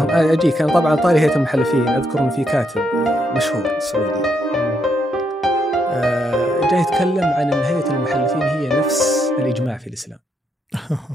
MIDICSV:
0, 0, Header, 1, 3, 480
1, 0, Start_track
1, 0, Key_signature, -3, "minor"
1, 0, Tempo, 594059
1, 566, Time_signature, 4, 2, 24, 8
1, 7804, End_track
2, 0, Start_track
2, 0, Title_t, "Grand piano"
2, 0, Program_c, 0, 0
2, 71, Note_on_c, 0, 75, 90
2, 313, Note_on_c, 0, 72, 85
2, 326, Note_off_c, 0, 75, 0
2, 552, Note_on_c, 0, 79, 99
2, 567, Note_off_c, 0, 72, 0
2, 782, Note_off_c, 0, 79, 0
2, 790, Note_on_c, 0, 77, 90
2, 1021, Note_off_c, 0, 77, 0
2, 1031, Note_on_c, 0, 75, 91
2, 1272, Note_on_c, 0, 70, 84
2, 1286, Note_off_c, 0, 75, 0
2, 1502, Note_off_c, 0, 70, 0
2, 1512, Note_on_c, 0, 79, 102
2, 1567, Note_off_c, 0, 79, 0
2, 1752, Note_on_c, 0, 77, 93
2, 1808, Note_off_c, 0, 77, 0
2, 1993, Note_on_c, 0, 75, 94
2, 2234, Note_on_c, 0, 70, 89
2, 2247, Note_off_c, 0, 75, 0
2, 2463, Note_off_c, 0, 70, 0
2, 2472, Note_on_c, 0, 77, 105
2, 2712, Note_on_c, 0, 75, 96
2, 2726, Note_off_c, 0, 77, 0
2, 2947, Note_on_c, 0, 74, 91
2, 2966, Note_off_c, 0, 75, 0
2, 3187, Note_on_c, 0, 72, 94
2, 3204, Note_off_c, 0, 74, 0
2, 3419, Note_off_c, 0, 72, 0
2, 3427, Note_on_c, 0, 75, 103
2, 3659, Note_off_c, 0, 75, 0
2, 3668, Note_on_c, 0, 74, 97
2, 3909, Note_on_c, 0, 72, 96
2, 3924, Note_off_c, 0, 74, 0
2, 4146, Note_on_c, 0, 67, 88
2, 4165, Note_off_c, 0, 72, 0
2, 4391, Note_on_c, 0, 79, 111
2, 4404, Note_off_c, 0, 67, 0
2, 4632, Note_on_c, 0, 77, 100
2, 4646, Note_off_c, 0, 79, 0
2, 4862, Note_off_c, 0, 77, 0
2, 4872, Note_on_c, 0, 75, 101
2, 5113, Note_on_c, 0, 72, 100
2, 5126, Note_off_c, 0, 75, 0
2, 5342, Note_off_c, 0, 72, 0
2, 5352, Note_on_c, 0, 80, 114
2, 5594, Note_on_c, 0, 79, 103
2, 5606, Note_off_c, 0, 80, 0
2, 5650, Note_off_c, 0, 79, 0
2, 5835, Note_on_c, 0, 77, 108
2, 6074, Note_on_c, 0, 72, 90
2, 6076, Note_on_c, 0, 74, 115
2, 6088, Note_off_c, 0, 77, 0
2, 6303, Note_off_c, 0, 72, 0
2, 6556, Note_on_c, 0, 77, 99
2, 6576, Note_off_c, 0, 74, 0
2, 6795, Note_on_c, 0, 75, 99
2, 6808, Note_off_c, 0, 77, 0
2, 7023, Note_off_c, 0, 75, 0
2, 7034, Note_on_c, 0, 74, 99
2, 7090, Note_off_c, 0, 74, 0
2, 7272, Note_on_c, 0, 72, 98
2, 7804, Note_off_c, 0, 72, 0
2, 7804, End_track
3, 0, Start_track
3, 0, Title_t, "Analog polysynth"
3, 0, Program_c, 1, 90
3, 0, Note_on_c, 1, 62, 74
3, 0, Note_on_c, 1, 63, 67
3, 0, Note_on_c, 1, 67, 64
3, 0, Note_on_c, 1, 72, 81
3, 231, Note_off_c, 1, 62, 0
3, 232, Note_off_c, 1, 63, 0
3, 233, Note_off_c, 1, 67, 0
3, 233, Note_off_c, 1, 72, 0
3, 563, Note_on_c, 1, 58, 76
3, 566, Note_on_c, 1, 63, 69
3, 566, Note_on_c, 1, 67, 71
3, 568, Note_on_c, 1, 70, 84
3, 999, Note_off_c, 1, 58, 0
3, 1000, Note_off_c, 1, 63, 0
3, 1000, Note_off_c, 1, 67, 0
3, 1001, Note_off_c, 1, 70, 0
3, 1285, Note_on_c, 1, 58, 78
3, 1287, Note_on_c, 1, 63, 70
3, 1287, Note_on_c, 1, 67, 70
3, 1288, Note_on_c, 1, 70, 81
3, 1864, Note_off_c, 1, 58, 0
3, 1865, Note_off_c, 1, 63, 0
3, 1866, Note_off_c, 1, 67, 0
3, 1866, Note_off_c, 1, 70, 0
3, 2363, Note_on_c, 1, 58, 75
3, 2365, Note_on_c, 1, 63, 70
3, 2366, Note_on_c, 1, 67, 72
3, 2367, Note_on_c, 1, 70, 87
3, 2437, Note_off_c, 1, 58, 0
3, 2438, Note_off_c, 1, 63, 0
3, 2438, Note_off_c, 1, 67, 0
3, 2439, Note_off_c, 1, 70, 0
3, 2484, Note_on_c, 1, 62, 78
3, 2485, Note_on_c, 1, 63, 72
3, 2487, Note_on_c, 1, 67, 70
3, 2488, Note_on_c, 1, 72, 84
3, 2919, Note_off_c, 1, 62, 0
3, 2920, Note_off_c, 1, 63, 0
3, 2921, Note_off_c, 1, 67, 0
3, 2921, Note_off_c, 1, 72, 0
3, 3204, Note_on_c, 1, 62, 80
3, 3205, Note_on_c, 1, 63, 73
3, 3207, Note_on_c, 1, 67, 74
3, 3208, Note_on_c, 1, 75, 85
3, 3422, Note_off_c, 1, 62, 0
3, 3422, Note_off_c, 1, 63, 0
3, 3423, Note_off_c, 1, 67, 0
3, 3424, Note_off_c, 1, 75, 0
3, 3563, Note_on_c, 1, 62, 73
3, 3564, Note_on_c, 1, 63, 71
3, 3566, Note_on_c, 1, 67, 69
3, 3567, Note_on_c, 1, 72, 86
3, 4071, Note_off_c, 1, 62, 0
3, 4072, Note_off_c, 1, 63, 0
3, 4072, Note_off_c, 1, 67, 0
3, 4073, Note_off_c, 1, 72, 0
3, 4404, Note_on_c, 1, 65, 77
3, 4404, Note_on_c, 1, 67, 71
3, 4407, Note_on_c, 1, 68, 71
3, 4407, Note_on_c, 1, 72, 88
3, 4839, Note_off_c, 1, 65, 0
3, 4839, Note_off_c, 1, 67, 0
3, 4841, Note_off_c, 1, 68, 0
3, 4841, Note_off_c, 1, 72, 0
3, 5125, Note_on_c, 1, 65, 76
3, 5125, Note_on_c, 1, 67, 73
3, 5127, Note_on_c, 1, 68, 73
3, 5129, Note_on_c, 1, 72, 89
3, 5704, Note_off_c, 1, 65, 0
3, 5704, Note_off_c, 1, 67, 0
3, 5706, Note_off_c, 1, 68, 0
3, 5706, Note_off_c, 1, 72, 0
3, 6205, Note_on_c, 1, 65, 78
3, 6207, Note_on_c, 1, 67, 70
3, 6208, Note_on_c, 1, 68, 73
3, 6209, Note_on_c, 1, 72, 84
3, 6278, Note_off_c, 1, 65, 0
3, 6279, Note_off_c, 1, 67, 0
3, 6279, Note_off_c, 1, 68, 0
3, 6280, Note_off_c, 1, 72, 0
3, 6327, Note_on_c, 1, 62, 79
3, 6329, Note_on_c, 1, 63, 73
3, 6329, Note_on_c, 1, 67, 73
3, 6330, Note_on_c, 1, 72, 71
3, 6331, Note_on_c, 1, 74, 86
3, 6761, Note_off_c, 1, 62, 0
3, 6761, Note_off_c, 1, 63, 0
3, 6762, Note_off_c, 1, 67, 0
3, 6762, Note_off_c, 1, 72, 0
3, 6763, Note_off_c, 1, 74, 0
3, 7045, Note_on_c, 1, 62, 81
3, 7046, Note_on_c, 1, 63, 74
3, 7047, Note_on_c, 1, 67, 70
3, 7048, Note_on_c, 1, 72, 75
3, 7049, Note_on_c, 1, 74, 90
3, 7625, Note_off_c, 1, 62, 0
3, 7625, Note_off_c, 1, 63, 0
3, 7626, Note_off_c, 1, 67, 0
3, 7626, Note_off_c, 1, 72, 0
3, 7626, Note_off_c, 1, 74, 0
3, 7804, End_track
0, 0, End_of_file